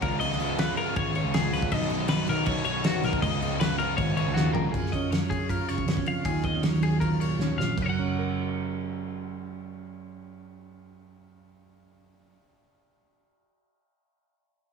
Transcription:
0.02 C#2 C#3 G#3 B3 F4 A#4, kick, crash
0.20 C#3 G#3 B3 F4 D#5, crash
0.31 snare
0.40 G#3 B3 F4, crash
0.58 C#3 G#3 B3 F4 B4, snare, crash
0.77 G#3 B3 F4 A#4, crash
0.95 G#1 C#3 G#3 B3 F4 C#5, kick, crash
1.15 G#3 B3 F4 C#5, crash
1.24 C#2
1.34 C#3 G#3 B3 F4 G#4, snare, crash
1.53 C#2 B4, snare, crash
1.62 kick
1.71 B1 B2 D#3 F#3 B3 D#4 D#5, kick, crash
1.82 snare
1.90 B3 D#4, crash
1.94 F#3
2.08 D#3 F#3 B3 B4, snare, crash
2.12 D#4
2.27 B1 F#3 B3 D#4 A#4, crash
2.46 B2 D#3 F#3 B3 D#4 C#5, kick, crash
2.65 F#3 B3 D#4 C#5, crash
2.84 D#3 F#3 B3 D#4 F#4, snare, crash
3.03 B1 A#4, snare, crash
3.13 kick
3.22 C#2 C#3 G#3 B3 F4 D#5, kick, crash
3.40 G#3 B3 F4, crash
3.60 C#3 G#3 B3 F4 B4, snare, crash
3.78 G#3 B3 F4 A#4, crash
3.97 G#1 C#3 G#3 B3 F4 C#5, kick, crash
4.16 G#3 B3 F4 C#5, crash
4.27 C#2
4.34 D#2 C#3 G#3 B3 F4 F#4, snare
4.53 F2 A#4, floor tom
4.72 F#2 F4 G#4, kick, crash
4.86 snare
4.92 C#4 D#5, kick, ride
5.11 F#2 F#3 C#5, snare, ride
5.30 G#4, kick, ride
5.49 F4 A#4, kick, ride
5.69 C#3 C#5, ride
5.78 kick
5.86 F#2 B3, snare, ride
5.97 C#4, kick
6.06 F2 F4 F5, ride
6.25 D#2 D#3 F4 G#4, kick, ride
6.43 B3 D#5, kick, ride
6.55 C#4
6.63 D#2 F#3 C#5, snare, ride
6.74 snare
6.82 G#4, ride
7.00 F4 A#4, kick, ride
7.20 A#2 C#5, ride
7.39 D#2 C#4, snare
7.58 A#1 F4 F5, snare
7.77 F#1 F#2, kick, crash
7.82 A#4 C#5
7.88 F#3 F#5
7.99 C#4
8.19 A#4

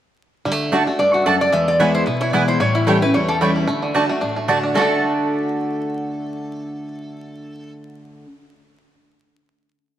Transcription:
0.45 D3 G3
0.51 A3
0.72 D3 A3 D4 F#4 D5 A5
0.87 A3 D4 F#4
0.99 G2 D4 D5
1.14 A3 F#4
1.26 F#2 A3 D4 F#4 A4 D5 A5
1.41 D4 D5
1.52 E2 G#3 E5
1.68 D5
1.80 E3 G#3 B3 E4 B4 C#5 G#5
1.94 E4 C5
2.06 B2 B3 B4
2.21 E4 C#5
2.33 E3 G#3 B3 E4 B4 D5 G#5
2.48 E4 C5
2.60 A2 G3 C#5
2.75 E4
2.87 E3 G3 A3 C#4 E4 G4 C#5 G5
3.02 C#4 E4 B4
3.14 E2 G3 C#5
3.28 G4 A4
3.41 E3 G3 A3 C#4 E4 C#5 G5
3.56 E4
3.67 D3 A3
3.82 D3
3.94 D3 A3 D4 F#4 D5 A5
4.09 A3 D4 F#4
4.21 A2 D4
4.36 A3
4.48 D3 A3 D4 F#4 D5 A5
4.63 D4
4.74 D3 A3 D4 F#4 A4 D5 A5
4.79 F#4 A4

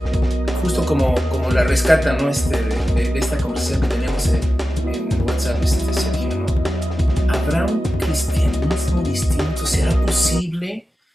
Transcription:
Already playing: B3 F#4 A#4 D#5
0.05 B1, snare
0.11 B1 B3 F#4 A#4 D#5, kick, closed hi-hat
0.22 snare, high conga
0.31 closed hi-hat
0.48 snare, closed hi-hat
0.58 snare
0.65 closed hi-hat, high conga
0.72 B3 F#4 A#4 D#5, closed hi-hat
0.82 D#2, closed hi-hat
0.99 D#2, kick, closed hi-hat
1.08 high conga
1.16 snare, closed hi-hat
1.26 snare
1.34 closed hi-hat
1.42 snare
1.48 B1 B3 F#4 A#4 D#5, kick, closed hi-hat
1.60 snare, high conga
1.67 kick, snare, closed hi-hat
1.85 snare, closed hi-hat
1.94 snare
2.02 closed hi-hat, high conga
2.09 B3 F#4 A#4 D#5
2.19 closed hi-hat
2.36 D#2, kick, snare, closed hi-hat
2.45 high conga
2.54 B1, snare, closed hi-hat
2.62 closed hi-hat
2.71 snare, closed hi-hat
2.75 snare, closed hi-hat
2.80 B1, snare, closed hi-hat
2.86 B1 B3 F#4 A#4 D#5, kick, closed hi-hat
2.96 snare, high conga
3.05 closed hi-hat
3.22 snare, closed hi-hat
3.31 snare
3.39 kick, closed hi-hat, high conga
3.46 B3 F#4 A#4 D#5, closed hi-hat
3.56 D#2, snare, closed hi-hat
3.66 snare
3.73 B1, kick, closed hi-hat
3.82 snare, closed hi-hat, high conga
3.91 snare, closed hi-hat
4.00 closed hi-hat
4.08 F#1, snare, closed hi-hat
4.13 snare, closed hi-hat
4.17 snare, closed hi-hat
4.23 C#2 F#3 B3 E4 F#4 D#5, kick, closed hi-hat
4.34 snare, high conga
4.42 kick, snare, closed hi-hat, cabasa
4.59 snare, closed hi-hat
4.69 snare
4.77 closed hi-hat, high bongo, high conga, cabasa
4.83 B3 E4 F#4 D#5
4.94 closed hi-hat
5.11 F#2, kick, snare, closed hi-hat, high bongo, cabasa
5.20 high conga
5.28 C#2, snare, closed hi-hat
5.37 closed hi-hat
5.45 closed hi-hat, cabasa
5.54 C#2, snare
5.60 C#2 B3 E4 F#4 D#5, kick, closed hi-hat
5.71 snare, high conga
5.80 closed hi-hat, cabasa
5.88 snare
5.97 snare, closed hi-hat
6.06 snare
6.14 closed hi-hat, high bongo, high conga, cabasa
6.21 B3 E4 F#4 D#5, closed hi-hat
6.31 F#2, closed hi-hat
6.47 E2, kick, closed hi-hat, cabasa
6.56 high conga
6.65 snare, closed hi-hat
6.74 snare
6.82 closed hi-hat, cabasa
6.90 snare
6.97 C#2 B3 E4 F#4 D#5, kick, closed hi-hat
7.08 snare, high conga
7.16 kick, snare, closed hi-hat, cabasa
7.34 snare, closed hi-hat
7.42 snare
7.50 closed hi-hat, high bongo, high conga, cabasa
7.58 B3 E4 F#4 D#5
7.68 closed hi-hat
7.85 F#2, kick, snare, closed hi-hat, high bongo, cabasa
7.94 high conga
8.02 C#2, snare, closed hi-hat
8.11 closed hi-hat
8.19 closed hi-hat, cabasa
8.28 C#2, snare
8.34 C#2 B3 E4 F#4 D#5, kick, closed hi-hat
8.45 snare, high conga
8.54 closed hi-hat, cabasa
8.62 snare
8.71 snare, closed hi-hat
8.80 snare
8.88 kick, closed hi-hat, high bongo, high conga, cabasa
8.95 B3 E4 F#4, closed hi-hat
8.99 D#5
9.05 F#2, closed hi-hat
9.22 E2, kick, closed hi-hat, cabasa
9.30 high conga
9.39 snare, closed hi-hat
9.48 B1, snare
9.56 closed hi-hat, cabasa
9.65 snare
9.71 B1 B3 F#4 A#4 D#5, kick, closed hi-hat
9.82 snare, high conga
9.91 kick, snare, closed hi-hat, cabasa
10.08 snare, closed hi-hat
10.17 snare
10.25 closed hi-hat, high bongo, high conga, cabasa
10.32 B3 F#4 A#4 D#5

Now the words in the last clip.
justo como, como la rescata, ¿no? Este, de, esta conversación que teníamos en, en WhatsApp, este, Sergio, ¿no? ¿Habrá un cristianismo distinto? ¿Será posible?